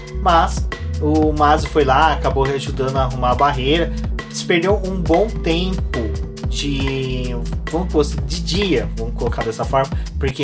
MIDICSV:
0, 0, Header, 1, 4, 480
1, 0, Start_track
1, 0, Tempo, 434783
1, 1345, Time_signature, 4, 2, 24, 8
1, 11378, End_track
2, 0, Start_track
2, 0, Title_t, "Ambient pad"
2, 0, Program_c, 0, 92
2, 0, Note_on_c, 0, 50, 77
2, 0, Note_on_c, 0, 57, 81
2, 0, Note_on_c, 0, 66, 72
2, 0, Note_on_c, 0, 71, 78
2, 3267, Note_off_c, 0, 66, 0
2, 4701, Note_on_c, 0, 67, 81
2, 7097, Note_on_c, 0, 52, 82
2, 7100, Note_off_c, 0, 50, 0
2, 10941, Note_off_c, 0, 52, 0
2, 10946, Note_off_c, 0, 67, 0
2, 10949, Note_on_c, 0, 50, 90
2, 11378, Note_off_c, 0, 50, 0
2, 11378, Note_off_c, 0, 57, 0
2, 11378, Note_off_c, 0, 71, 0
2, 11378, End_track
3, 0, Start_track
3, 0, Title_t, "Sub bass"
3, 0, Program_c, 1, 38
3, 147, Note_on_c, 1, 35, 90
3, 765, Note_off_c, 1, 35, 0
3, 871, Note_on_c, 1, 40, 81
3, 1591, Note_on_c, 1, 35, 87
3, 1607, Note_off_c, 1, 40, 0
3, 2057, Note_off_c, 1, 35, 0
3, 2067, Note_on_c, 1, 35, 91
3, 2685, Note_off_c, 1, 35, 0
3, 3503, Note_on_c, 1, 33, 88
3, 3974, Note_off_c, 1, 33, 0
3, 3986, Note_on_c, 1, 33, 93
3, 4604, Note_off_c, 1, 33, 0
3, 5418, Note_on_c, 1, 33, 84
3, 5891, Note_off_c, 1, 33, 0
3, 5900, Note_on_c, 1, 33, 91
3, 6385, Note_on_c, 1, 38, 98
3, 6402, Note_off_c, 1, 33, 0
3, 6855, Note_off_c, 1, 38, 0
3, 7103, Note_on_c, 1, 31, 92
3, 7573, Note_off_c, 1, 31, 0
3, 7824, Note_on_c, 1, 31, 92
3, 8443, Note_off_c, 1, 31, 0
3, 8539, Note_on_c, 1, 35, 83
3, 9269, Note_on_c, 1, 31, 87
3, 9285, Note_off_c, 1, 35, 0
3, 9736, Note_off_c, 1, 31, 0
3, 9746, Note_on_c, 1, 31, 91
3, 10365, Note_off_c, 1, 31, 0
3, 11186, Note_on_c, 1, 38, 90
3, 11378, Note_off_c, 1, 38, 0
3, 11378, End_track
4, 0, Start_track
4, 0, Title_t, "Drums"
4, 77, Note_on_c, 9, 82, 41
4, 188, Note_off_c, 9, 82, 0
4, 318, Note_on_c, 9, 82, 54
4, 428, Note_off_c, 9, 82, 0
4, 558, Note_on_c, 9, 82, 32
4, 630, Note_on_c, 9, 36, 99
4, 669, Note_off_c, 9, 82, 0
4, 741, Note_off_c, 9, 36, 0
4, 795, Note_on_c, 9, 37, 101
4, 795, Note_on_c, 9, 82, 56
4, 905, Note_off_c, 9, 37, 0
4, 905, Note_off_c, 9, 82, 0
4, 1034, Note_on_c, 9, 82, 30
4, 1144, Note_off_c, 9, 82, 0
4, 1267, Note_on_c, 9, 82, 54
4, 1351, Note_on_c, 9, 36, 111
4, 1377, Note_off_c, 9, 82, 0
4, 1461, Note_off_c, 9, 36, 0
4, 1507, Note_on_c, 9, 82, 44
4, 1617, Note_off_c, 9, 82, 0
4, 1748, Note_on_c, 9, 36, 97
4, 1750, Note_on_c, 9, 82, 56
4, 1828, Note_on_c, 9, 37, 102
4, 1859, Note_off_c, 9, 36, 0
4, 1860, Note_off_c, 9, 82, 0
4, 1938, Note_off_c, 9, 37, 0
4, 1987, Note_on_c, 9, 82, 43
4, 2066, Note_on_c, 9, 61, 34
4, 2098, Note_off_c, 9, 82, 0
4, 2177, Note_off_c, 9, 61, 0
4, 2228, Note_on_c, 9, 82, 55
4, 2339, Note_off_c, 9, 82, 0
4, 2470, Note_on_c, 9, 82, 31
4, 2547, Note_on_c, 9, 36, 104
4, 2580, Note_off_c, 9, 82, 0
4, 2657, Note_off_c, 9, 36, 0
4, 2708, Note_on_c, 9, 37, 99
4, 2708, Note_on_c, 9, 82, 55
4, 2818, Note_off_c, 9, 37, 0
4, 2818, Note_off_c, 9, 82, 0
4, 2944, Note_on_c, 9, 36, 59
4, 2945, Note_on_c, 9, 82, 29
4, 3022, Note_on_c, 9, 61, 35
4, 3055, Note_off_c, 9, 36, 0
4, 3056, Note_off_c, 9, 82, 0
4, 3133, Note_off_c, 9, 61, 0
4, 3180, Note_on_c, 9, 82, 55
4, 3263, Note_on_c, 9, 36, 113
4, 3290, Note_off_c, 9, 82, 0
4, 3374, Note_off_c, 9, 36, 0
4, 3425, Note_on_c, 9, 82, 42
4, 3536, Note_off_c, 9, 82, 0
4, 3662, Note_on_c, 9, 36, 102
4, 3666, Note_on_c, 9, 82, 53
4, 3741, Note_on_c, 9, 37, 103
4, 3772, Note_off_c, 9, 36, 0
4, 3777, Note_off_c, 9, 82, 0
4, 3851, Note_off_c, 9, 37, 0
4, 3900, Note_on_c, 9, 82, 42
4, 4010, Note_off_c, 9, 82, 0
4, 4140, Note_on_c, 9, 82, 55
4, 4251, Note_off_c, 9, 82, 0
4, 4382, Note_on_c, 9, 82, 30
4, 4460, Note_on_c, 9, 36, 104
4, 4493, Note_off_c, 9, 82, 0
4, 4571, Note_off_c, 9, 36, 0
4, 4624, Note_on_c, 9, 37, 104
4, 4624, Note_on_c, 9, 82, 54
4, 4734, Note_off_c, 9, 37, 0
4, 4734, Note_off_c, 9, 82, 0
4, 4863, Note_on_c, 9, 82, 29
4, 4974, Note_off_c, 9, 82, 0
4, 5104, Note_on_c, 9, 82, 51
4, 5182, Note_on_c, 9, 36, 115
4, 5214, Note_off_c, 9, 82, 0
4, 5292, Note_off_c, 9, 36, 0
4, 5344, Note_on_c, 9, 82, 42
4, 5454, Note_off_c, 9, 82, 0
4, 5582, Note_on_c, 9, 36, 99
4, 5591, Note_on_c, 9, 82, 51
4, 5671, Note_on_c, 9, 37, 102
4, 5693, Note_off_c, 9, 36, 0
4, 5701, Note_off_c, 9, 82, 0
4, 5782, Note_off_c, 9, 37, 0
4, 5832, Note_on_c, 9, 82, 41
4, 5915, Note_on_c, 9, 61, 32
4, 5942, Note_off_c, 9, 82, 0
4, 6026, Note_off_c, 9, 61, 0
4, 6074, Note_on_c, 9, 82, 53
4, 6184, Note_off_c, 9, 82, 0
4, 6319, Note_on_c, 9, 82, 30
4, 6383, Note_on_c, 9, 36, 96
4, 6429, Note_off_c, 9, 82, 0
4, 6494, Note_off_c, 9, 36, 0
4, 6553, Note_on_c, 9, 37, 101
4, 6553, Note_on_c, 9, 82, 52
4, 6664, Note_off_c, 9, 37, 0
4, 6664, Note_off_c, 9, 82, 0
4, 6783, Note_on_c, 9, 36, 59
4, 6791, Note_on_c, 9, 82, 29
4, 6875, Note_on_c, 9, 61, 34
4, 6894, Note_off_c, 9, 36, 0
4, 6902, Note_off_c, 9, 82, 0
4, 6986, Note_off_c, 9, 61, 0
4, 7031, Note_on_c, 9, 82, 52
4, 7103, Note_on_c, 9, 36, 108
4, 7141, Note_off_c, 9, 82, 0
4, 7214, Note_off_c, 9, 36, 0
4, 7269, Note_on_c, 9, 82, 40
4, 7379, Note_off_c, 9, 82, 0
4, 7505, Note_on_c, 9, 36, 94
4, 7512, Note_on_c, 9, 82, 51
4, 7589, Note_on_c, 9, 37, 97
4, 7616, Note_off_c, 9, 36, 0
4, 7623, Note_off_c, 9, 82, 0
4, 7700, Note_off_c, 9, 37, 0
4, 7751, Note_on_c, 9, 82, 38
4, 7862, Note_off_c, 9, 82, 0
4, 7994, Note_on_c, 9, 82, 48
4, 8104, Note_off_c, 9, 82, 0
4, 8229, Note_on_c, 9, 82, 29
4, 8308, Note_on_c, 9, 36, 95
4, 8339, Note_off_c, 9, 82, 0
4, 8418, Note_off_c, 9, 36, 0
4, 8469, Note_on_c, 9, 37, 99
4, 8469, Note_on_c, 9, 82, 50
4, 8579, Note_off_c, 9, 37, 0
4, 8579, Note_off_c, 9, 82, 0
4, 8715, Note_on_c, 9, 82, 27
4, 8825, Note_off_c, 9, 82, 0
4, 8954, Note_on_c, 9, 82, 52
4, 9030, Note_on_c, 9, 36, 107
4, 9064, Note_off_c, 9, 82, 0
4, 9140, Note_off_c, 9, 36, 0
4, 9195, Note_on_c, 9, 82, 40
4, 9305, Note_off_c, 9, 82, 0
4, 9430, Note_on_c, 9, 36, 92
4, 9434, Note_on_c, 9, 82, 51
4, 9514, Note_on_c, 9, 37, 95
4, 9541, Note_off_c, 9, 36, 0
4, 9544, Note_off_c, 9, 82, 0
4, 9624, Note_off_c, 9, 37, 0
4, 9670, Note_on_c, 9, 82, 40
4, 9750, Note_on_c, 9, 61, 34
4, 9781, Note_off_c, 9, 82, 0
4, 9860, Note_off_c, 9, 61, 0
4, 9905, Note_on_c, 9, 82, 48
4, 10015, Note_off_c, 9, 82, 0
4, 10151, Note_on_c, 9, 82, 30
4, 10230, Note_on_c, 9, 36, 96
4, 10261, Note_off_c, 9, 82, 0
4, 10341, Note_off_c, 9, 36, 0
4, 10388, Note_on_c, 9, 37, 97
4, 10388, Note_on_c, 9, 82, 49
4, 10499, Note_off_c, 9, 37, 0
4, 10499, Note_off_c, 9, 82, 0
4, 10629, Note_on_c, 9, 82, 28
4, 10630, Note_on_c, 9, 36, 53
4, 10705, Note_on_c, 9, 61, 34
4, 10739, Note_off_c, 9, 82, 0
4, 10740, Note_off_c, 9, 36, 0
4, 10816, Note_off_c, 9, 61, 0
4, 10865, Note_on_c, 9, 82, 51
4, 10950, Note_on_c, 9, 36, 106
4, 10976, Note_off_c, 9, 82, 0
4, 11061, Note_off_c, 9, 36, 0
4, 11104, Note_on_c, 9, 82, 42
4, 11214, Note_off_c, 9, 82, 0
4, 11344, Note_on_c, 9, 82, 52
4, 11378, Note_off_c, 9, 82, 0
4, 11378, End_track
0, 0, End_of_file